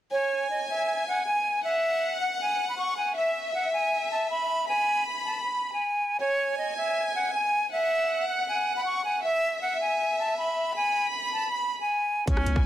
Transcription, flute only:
0, 0, Header, 1, 2, 480
1, 0, Start_track
1, 0, Tempo, 379747
1, 155, Time_signature, 4, 2, 24, 8
1, 15991, End_track
2, 0, Start_track
2, 0, Title_t, "Flute"
2, 0, Program_c, 0, 73
2, 153, Note_on_c, 0, 73, 103
2, 606, Note_off_c, 0, 73, 0
2, 637, Note_on_c, 0, 75, 74
2, 836, Note_off_c, 0, 75, 0
2, 875, Note_on_c, 0, 76, 89
2, 1327, Note_off_c, 0, 76, 0
2, 1359, Note_on_c, 0, 78, 81
2, 1558, Note_off_c, 0, 78, 0
2, 1597, Note_on_c, 0, 80, 86
2, 2047, Note_off_c, 0, 80, 0
2, 2072, Note_on_c, 0, 76, 113
2, 2750, Note_off_c, 0, 76, 0
2, 2790, Note_on_c, 0, 78, 84
2, 2992, Note_off_c, 0, 78, 0
2, 3042, Note_on_c, 0, 80, 81
2, 3377, Note_off_c, 0, 80, 0
2, 3396, Note_on_c, 0, 83, 75
2, 3496, Note_off_c, 0, 83, 0
2, 3515, Note_on_c, 0, 85, 69
2, 3715, Note_off_c, 0, 85, 0
2, 3751, Note_on_c, 0, 80, 75
2, 3953, Note_off_c, 0, 80, 0
2, 3991, Note_on_c, 0, 76, 105
2, 4444, Note_off_c, 0, 76, 0
2, 4476, Note_on_c, 0, 78, 84
2, 4676, Note_off_c, 0, 78, 0
2, 4715, Note_on_c, 0, 80, 84
2, 5167, Note_off_c, 0, 80, 0
2, 5198, Note_on_c, 0, 81, 76
2, 5397, Note_off_c, 0, 81, 0
2, 5435, Note_on_c, 0, 83, 77
2, 5886, Note_off_c, 0, 83, 0
2, 5917, Note_on_c, 0, 80, 112
2, 6357, Note_off_c, 0, 80, 0
2, 6635, Note_on_c, 0, 81, 80
2, 6835, Note_off_c, 0, 81, 0
2, 6874, Note_on_c, 0, 83, 85
2, 7213, Note_off_c, 0, 83, 0
2, 7239, Note_on_c, 0, 80, 77
2, 7801, Note_off_c, 0, 80, 0
2, 7835, Note_on_c, 0, 73, 105
2, 8287, Note_off_c, 0, 73, 0
2, 8317, Note_on_c, 0, 75, 76
2, 8516, Note_off_c, 0, 75, 0
2, 8556, Note_on_c, 0, 76, 87
2, 9007, Note_off_c, 0, 76, 0
2, 9039, Note_on_c, 0, 78, 79
2, 9238, Note_off_c, 0, 78, 0
2, 9276, Note_on_c, 0, 80, 91
2, 9727, Note_off_c, 0, 80, 0
2, 9751, Note_on_c, 0, 76, 114
2, 10430, Note_off_c, 0, 76, 0
2, 10471, Note_on_c, 0, 78, 83
2, 10673, Note_off_c, 0, 78, 0
2, 10722, Note_on_c, 0, 80, 86
2, 11057, Note_off_c, 0, 80, 0
2, 11075, Note_on_c, 0, 83, 76
2, 11175, Note_off_c, 0, 83, 0
2, 11194, Note_on_c, 0, 85, 72
2, 11395, Note_off_c, 0, 85, 0
2, 11431, Note_on_c, 0, 80, 76
2, 11633, Note_off_c, 0, 80, 0
2, 11670, Note_on_c, 0, 76, 106
2, 12124, Note_off_c, 0, 76, 0
2, 12155, Note_on_c, 0, 78, 87
2, 12356, Note_off_c, 0, 78, 0
2, 12395, Note_on_c, 0, 80, 82
2, 12847, Note_off_c, 0, 80, 0
2, 12878, Note_on_c, 0, 81, 75
2, 13077, Note_off_c, 0, 81, 0
2, 13113, Note_on_c, 0, 83, 76
2, 13565, Note_off_c, 0, 83, 0
2, 13597, Note_on_c, 0, 80, 110
2, 13992, Note_off_c, 0, 80, 0
2, 14315, Note_on_c, 0, 81, 78
2, 14515, Note_off_c, 0, 81, 0
2, 14554, Note_on_c, 0, 83, 87
2, 14893, Note_off_c, 0, 83, 0
2, 14918, Note_on_c, 0, 80, 81
2, 15481, Note_off_c, 0, 80, 0
2, 15514, Note_on_c, 0, 61, 110
2, 15966, Note_off_c, 0, 61, 0
2, 15991, End_track
0, 0, End_of_file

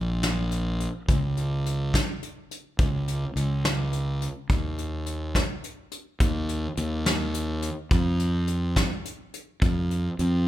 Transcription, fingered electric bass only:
0, 0, Header, 1, 2, 480
1, 0, Start_track
1, 0, Key_signature, -5, "major"
1, 0, Tempo, 568720
1, 921, Time_signature, 6, 3, 24, 8
1, 8843, End_track
2, 0, Start_track
2, 0, Title_t, "Fingered electric bass"
2, 0, Program_c, 0, 33
2, 0, Note_on_c, 0, 34, 97
2, 725, Note_off_c, 0, 34, 0
2, 913, Note_on_c, 0, 37, 86
2, 1684, Note_off_c, 0, 37, 0
2, 2355, Note_on_c, 0, 37, 95
2, 2741, Note_off_c, 0, 37, 0
2, 2833, Note_on_c, 0, 37, 102
2, 3604, Note_off_c, 0, 37, 0
2, 3795, Note_on_c, 0, 39, 82
2, 4565, Note_off_c, 0, 39, 0
2, 5237, Note_on_c, 0, 39, 104
2, 5623, Note_off_c, 0, 39, 0
2, 5718, Note_on_c, 0, 39, 107
2, 6488, Note_off_c, 0, 39, 0
2, 6677, Note_on_c, 0, 41, 98
2, 7448, Note_off_c, 0, 41, 0
2, 8118, Note_on_c, 0, 41, 106
2, 8504, Note_off_c, 0, 41, 0
2, 8602, Note_on_c, 0, 41, 107
2, 8843, Note_off_c, 0, 41, 0
2, 8843, End_track
0, 0, End_of_file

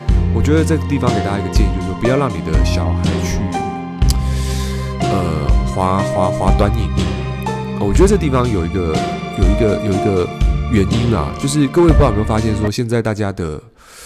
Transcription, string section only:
0, 0, Header, 1, 2, 480
1, 0, Start_track
1, 0, Key_signature, -3, "minor"
1, 0, Tempo, 983607
1, 42, Time_signature, 4, 2, 24, 8
1, 6185, End_track
2, 0, Start_track
2, 0, Title_t, "String section"
2, 0, Program_c, 0, 48
2, 38, Note_on_c, 0, 77, 67
2, 39, Note_on_c, 0, 56, 64
2, 40, Note_on_c, 0, 84, 79
2, 1941, Note_off_c, 0, 77, 0
2, 1942, Note_off_c, 0, 56, 0
2, 1942, Note_off_c, 0, 84, 0
2, 1962, Note_on_c, 0, 67, 70
2, 1964, Note_on_c, 0, 75, 66
2, 1965, Note_on_c, 0, 84, 80
2, 3863, Note_off_c, 0, 67, 0
2, 3864, Note_off_c, 0, 75, 0
2, 3864, Note_off_c, 0, 84, 0
2, 3882, Note_on_c, 0, 86, 81
2, 3883, Note_on_c, 0, 77, 61
2, 3884, Note_on_c, 0, 69, 70
2, 5784, Note_off_c, 0, 69, 0
2, 5801, Note_on_c, 0, 70, 71
2, 6185, Note_off_c, 0, 70, 0
2, 6185, Note_off_c, 0, 77, 0
2, 6185, Note_off_c, 0, 86, 0
2, 6185, End_track
0, 0, End_of_file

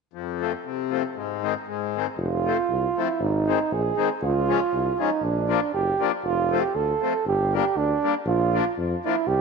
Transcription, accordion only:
0, 0, Header, 1, 2, 480
1, 0, Start_track
1, 0, Tempo, 512821
1, 127, Time_signature, 2, 2, 24, 8
1, 3485, Tempo, 505051
1, 8889, End_track
2, 0, Start_track
2, 0, Title_t, "Accordion"
2, 0, Program_c, 0, 21
2, 127, Note_on_c, 0, 41, 45
2, 374, Note_on_c, 0, 53, 59
2, 382, Note_on_c, 0, 57, 41
2, 393, Note_on_c, 0, 60, 55
2, 482, Note_off_c, 0, 53, 0
2, 486, Note_off_c, 0, 57, 0
2, 491, Note_off_c, 0, 60, 0
2, 494, Note_off_c, 0, 41, 0
2, 609, Note_on_c, 0, 48, 51
2, 845, Note_on_c, 0, 53, 45
2, 855, Note_on_c, 0, 57, 49
2, 865, Note_on_c, 0, 60, 60
2, 956, Note_off_c, 0, 53, 0
2, 961, Note_off_c, 0, 57, 0
2, 966, Note_off_c, 0, 60, 0
2, 972, Note_off_c, 0, 48, 0
2, 1082, Note_on_c, 0, 44, 54
2, 1331, Note_on_c, 0, 51, 64
2, 1335, Note_on_c, 0, 56, 54
2, 1347, Note_on_c, 0, 60, 64
2, 1436, Note_off_c, 0, 51, 0
2, 1438, Note_off_c, 0, 56, 0
2, 1444, Note_off_c, 0, 44, 0
2, 1444, Note_off_c, 0, 60, 0
2, 1566, Note_on_c, 0, 44, 56
2, 1836, Note_on_c, 0, 51, 47
2, 1837, Note_on_c, 0, 56, 51
2, 1845, Note_on_c, 0, 60, 61
2, 1928, Note_off_c, 0, 44, 0
2, 1929, Note_off_c, 0, 51, 0
2, 1929, Note_off_c, 0, 56, 0
2, 1933, Note_off_c, 0, 60, 0
2, 2293, Note_on_c, 0, 53, 51
2, 2306, Note_on_c, 0, 57, 48
2, 2315, Note_on_c, 0, 60, 52
2, 2399, Note_off_c, 0, 53, 0
2, 2406, Note_off_c, 0, 57, 0
2, 2410, Note_off_c, 0, 60, 0
2, 2777, Note_on_c, 0, 57, 46
2, 2778, Note_on_c, 0, 53, 46
2, 2791, Note_on_c, 0, 60, 54
2, 2881, Note_off_c, 0, 57, 0
2, 2882, Note_off_c, 0, 53, 0
2, 2888, Note_off_c, 0, 60, 0
2, 3246, Note_on_c, 0, 51, 59
2, 3257, Note_on_c, 0, 56, 53
2, 3262, Note_on_c, 0, 60, 60
2, 3354, Note_off_c, 0, 51, 0
2, 3360, Note_off_c, 0, 56, 0
2, 3362, Note_off_c, 0, 60, 0
2, 3718, Note_on_c, 0, 51, 61
2, 3722, Note_on_c, 0, 56, 40
2, 3733, Note_on_c, 0, 60, 59
2, 3830, Note_off_c, 0, 51, 0
2, 3832, Note_off_c, 0, 56, 0
2, 3838, Note_off_c, 0, 60, 0
2, 4202, Note_on_c, 0, 53, 54
2, 4208, Note_on_c, 0, 56, 50
2, 4221, Note_on_c, 0, 61, 67
2, 4310, Note_off_c, 0, 53, 0
2, 4314, Note_off_c, 0, 56, 0
2, 4320, Note_off_c, 0, 61, 0
2, 4689, Note_on_c, 0, 53, 47
2, 4690, Note_on_c, 0, 56, 48
2, 4701, Note_on_c, 0, 61, 54
2, 4792, Note_off_c, 0, 53, 0
2, 4792, Note_off_c, 0, 56, 0
2, 4798, Note_off_c, 0, 61, 0
2, 5158, Note_on_c, 0, 58, 44
2, 5161, Note_on_c, 0, 53, 51
2, 5166, Note_on_c, 0, 62, 70
2, 5267, Note_off_c, 0, 58, 0
2, 5269, Note_off_c, 0, 53, 0
2, 5271, Note_off_c, 0, 62, 0
2, 5646, Note_on_c, 0, 53, 48
2, 5650, Note_on_c, 0, 58, 38
2, 5663, Note_on_c, 0, 62, 61
2, 5754, Note_off_c, 0, 53, 0
2, 5756, Note_off_c, 0, 58, 0
2, 5763, Note_off_c, 0, 62, 0
2, 6136, Note_on_c, 0, 53, 56
2, 6136, Note_on_c, 0, 57, 51
2, 6149, Note_on_c, 0, 60, 65
2, 6242, Note_off_c, 0, 53, 0
2, 6242, Note_off_c, 0, 57, 0
2, 6249, Note_off_c, 0, 60, 0
2, 6618, Note_on_c, 0, 53, 48
2, 6621, Note_on_c, 0, 60, 45
2, 6624, Note_on_c, 0, 57, 47
2, 6725, Note_off_c, 0, 53, 0
2, 6726, Note_off_c, 0, 60, 0
2, 6728, Note_off_c, 0, 57, 0
2, 7105, Note_on_c, 0, 55, 56
2, 7109, Note_on_c, 0, 58, 55
2, 7125, Note_on_c, 0, 62, 66
2, 7208, Note_off_c, 0, 55, 0
2, 7210, Note_off_c, 0, 58, 0
2, 7218, Note_off_c, 0, 62, 0
2, 7578, Note_on_c, 0, 55, 53
2, 7586, Note_on_c, 0, 58, 48
2, 7591, Note_on_c, 0, 62, 57
2, 7681, Note_off_c, 0, 55, 0
2, 7685, Note_off_c, 0, 58, 0
2, 7688, Note_off_c, 0, 62, 0
2, 8059, Note_on_c, 0, 53, 64
2, 8066, Note_on_c, 0, 58, 54
2, 8069, Note_on_c, 0, 62, 61
2, 8160, Note_off_c, 0, 53, 0
2, 8163, Note_off_c, 0, 58, 0
2, 8165, Note_off_c, 0, 62, 0
2, 8548, Note_on_c, 0, 53, 53
2, 8555, Note_on_c, 0, 58, 56
2, 8558, Note_on_c, 0, 62, 63
2, 8644, Note_off_c, 0, 53, 0
2, 8647, Note_off_c, 0, 58, 0
2, 8649, Note_off_c, 0, 62, 0
2, 8889, End_track
0, 0, End_of_file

